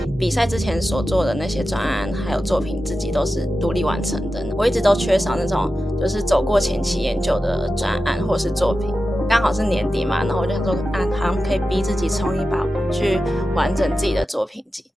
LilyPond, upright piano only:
\new Staff \with { instrumentName = "Upright piano" } { \time 4/4 \key aes \major \tempo 4 = 118 g16 g'16 c'16 aes16 g16 aes'16 aes16 r16 ees'16 ees'16 aes'16 aes'16 g16 g'16 c'16 aes16 | g16 aes'16 aes16 r16 ees'16 ees'16 aes'16 aes'16 g16 g'16 c'16 aes16 g16 aes'16 aes16 r16 | ees'16 ees'16 g'16 g'16 f16 f'16 bes16 g16 f16 g'16 g16 r16 ees'16 ees'16 g'16 g'16 | f16 g'16 c'16 g16 f16 c''16 g16 r16 f'16 f'16 f16 g'16 g16 f16 g16 f16 |
g16 g'16 c'16 aes16 g16 aes'16 aes16 r16 ees'16 ees'16 aes'16 aes'16 g16 g'16 c'16 aes16 | g16 aes'16 aes16 r16 ees'16 ees'16 aes'16 aes'16 g16 g'16 c'16 aes16 g16 aes'16 aes16 r16 | ees'16 ees'16 g'16 g'16 f16 f'16 bes16 g16 f16 g'16 g16 r16 ees'16 ees'16 g'16 g'16 | }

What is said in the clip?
比赛之前所做的那些专案还有作品，自己都是独立完成的。我一直都缺少那种就是走过前期研究的专案或是作品。刚好是年底嘛，然后我就想说啊，好像可以逼自己冲一把，去完整自己的作品集。